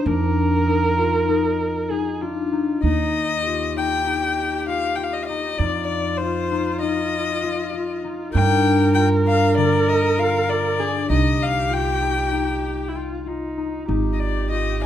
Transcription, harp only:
Already playing: D3 D#4 F4
0.06 D4
0.67 D#4
0.98 F4
1.28 D#4
1.91 D#4
2.22 D4
2.52 D#4
2.84 D#4
3.46 F4
3.77 D#4
4.06 D#4
4.68 F4
4.98 F4
5.29 D#4
5.61 D#4
6.22 F4
6.52 D#4
6.82 D#4
7.43 F4
7.73 F4
8.04 D#4
8.34 D4
8.95 F4
9.25 D4
9.56 D3
10.18 F4
10.49 F4
10.79 D4
11.09 D#4
11.70 F4
12.01 D#4
12.32 D#4
12.96 F4
13.26 F4
13.57 D#4
13.88 D#4
14.50 F4

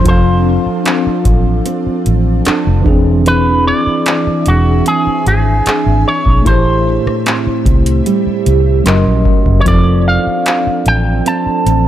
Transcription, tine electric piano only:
0.01 F3 F4
0.08 A4 F5
2.81 E3 D4
2.88 C4 G#4
6.42 A3 E4
6.48 G4 C5
8.84 F#3 C#4 A#4 C6
8.88 D#5
9.62 F3 C4
9.68 A4 D5

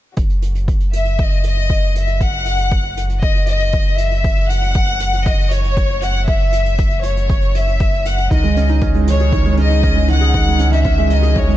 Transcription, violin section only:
0.94 E5
1.20 D#5
1.46 D#5
1.97 E5
2.21 F#5
3.22 D#5
3.48 D#5
3.98 E5
4.50 F#5
5.27 D#5
5.52 C#5
6.02 F#5
6.28 E5
7.05 C#5
7.55 E5
8.07 F#5
8.32 D#5
9.07 C#5
9.59 D#5
10.09 F#5
10.72 E5
11.11 D#5
11.37 C#5

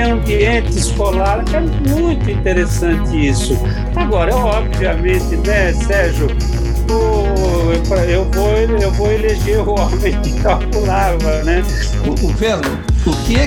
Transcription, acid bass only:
0.05 A#3
0.16 A#2
0.29 A#2
0.40 A#2
0.53 A#3
0.64 G#2
0.77 A#2
0.88 A#2
1.12 A#3
1.25 A#2
1.49 G#3
1.61 G#2
1.73 G#2
1.85 G#2
1.97 G#3
2.08 F#2
2.21 G#2
2.33 G#2
2.56 G#3
2.69 G#2
2.93 G#3
3.04 G#2
3.17 G#2
3.28 G#2
3.41 G#3
3.52 F#2
3.64 G#2
3.76 G#2
4.00 G#3
4.13 G#2
4.37 G#3
4.48 G#2
4.61 G#2
4.72 G#2
4.85 G#3
4.96 F#2
5.09 G#2
5.20 A#2
5.44 A#3
5.56 A#2
5.80 A#3
5.92 A#2
6.05 A#2
6.16 A#2
6.29 A#3
6.40 G#2
6.53 A#2
6.64 A#2
6.88 A#3
7.01 A#2
7.25 A#3
7.36 A#2
7.49 A#2
7.60 A#2
7.73 A#3
7.84 G#2
7.96 A#2
8.08 A#2
8.32 A#3
8.45 A#2
8.69 A#3
8.80 A#2
8.93 A#2
9.05 G#2
9.17 G#3
9.29 F#2
9.41 G#2
9.52 G#2
9.76 G#3
9.88 G#2
10.13 G#3
10.24 G#2
10.37 G#2
10.48 G#2
10.61 G#3
10.72 F#2
10.85 G#2
10.96 G#2
11.20 G#3
11.33 G#2
11.57 G#3
11.68 G#2
11.81 G#2
11.92 G#2
12.05 G#3
12.16 F#2
12.28 G#2
12.88 A#2
13.01 C#4
13.12 A#2
13.25 D#3
13.36 A#2

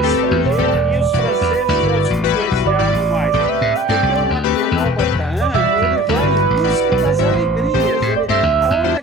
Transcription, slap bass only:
Already playing: D2
0.31 E2
0.45 E1
0.59 D#1
0.72 E1
1.14 E1
1.28 muted slap bass stroke
1.41 E2
1.69 D2
1.83 G1
2.10 A1
2.51 B1
2.65 G1
2.79 G#1
2.93 A1
3.34 A1
3.48 muted slap bass stroke
3.61 A2
3.89 G2
4.03 C2
4.30 D2
4.72 E2
4.85 E1
4.99 D#1
5.13 E1
5.54 E1
5.68 muted slap bass stroke
5.82 E2
6.09 D2
6.23 G1
6.50 A1
6.92 B1
7.05 G1
7.19 G#1
7.33 A1
7.74 A1
8.02 A2
8.29 G2
8.43 D2
8.71 E2

